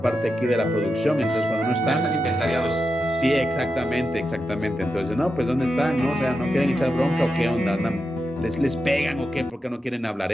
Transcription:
<<
  \new Staff \with { instrumentName = "Clarinet" } { \time 6/8 \key e \major \tempo 4. = 50 cis''8 b'8 cis''8 e''8 fis''4 | e''2~ e''8 r8 | r2. | r2. | }
  \new Staff \with { instrumentName = "Steel-string acoustic guitar" } { \time 6/8 \key e \major << { e'16 a'8. e'16 a'16 e'16 a'4~ a'16 | <e b e' gis'>16 gis'8. e'16 gis'16 e'16 gis'8. e'16 gis'16 | <e b e' fis'>16 e'16 fis'8 e'16 b8 e'16 fis'8 e'16 b16 | r16 e'16 fis'8 e'16 b8 e'16 fis'8 e'16 b16 | } \\ { <a, e>8. e8. a,8. e16 gis,16 fis,16 | e,8. e8. e,8. e8. | e,8. e8. e,8. e8. | e,8. e8. e,8. e8. | } >> }
  \new Staff \with { instrumentName = "Cello" } { \clef bass \time 6/8 \key e \major r2. | r2. | r4 b8 gis8 fis8 e8~ | e8 fis16 fis8 r4. r16 | }
>>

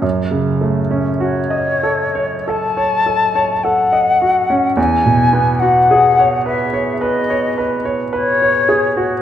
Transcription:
<<
  \new Staff \with { instrumentName = "Flute" } { \time 4/4 \key fis \dorian \tempo 4 = 53 r4 cis''4 a''4 fis''4 | gis''8. fis''8. e''8 dis''8. r16 cis''4 | }
  \new Staff \with { instrumentName = "Grand piano" } { \time 4/4 \key fis \dorian fis,16 cis16 a16 cis'16 fis'16 dis''16 a'16 cis''16 a'16 cis''16 a'16 cis''16 a'16 dis''16 fis'16 cis'16 | e,16 b,16 b16 fis'16 gis'16 cis''16 b'16 cis''16 b'16 cis''16 b'16 cis''16 b'16 cis''16 gis'16 fis'16 | }
>>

